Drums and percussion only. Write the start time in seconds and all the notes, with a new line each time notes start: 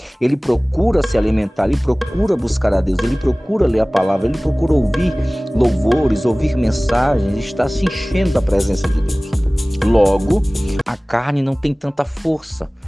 1.04 cross-stick
2.01 cross-stick
2.99 cross-stick
3.96 cross-stick
4.94 cross-stick
5.92 cross-stick
6.89 cross-stick
7.87 cross-stick
8.35 kick, shaker
8.49 shaker
8.60 shaker
8.73 shaker
8.84 kick, cross-stick, shaker
9.09 shaker
9.22 shaker
9.33 kick, shaker
9.58 shaker
9.70 shaker
9.82 kick, cross-stick, shaker
10.06 kick, shaker
10.20 shaker
10.30 kick, shaker
10.44 shaker
10.55 shaker
10.68 shaker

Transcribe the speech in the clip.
Ele procura se alimentar, ele procura buscar a Deus, ele procura ler a palavra, ele procura ouvir louvores, ouvir mensagens, está se enchendo da presença de Deus. Logo, a carne não tem tanta força,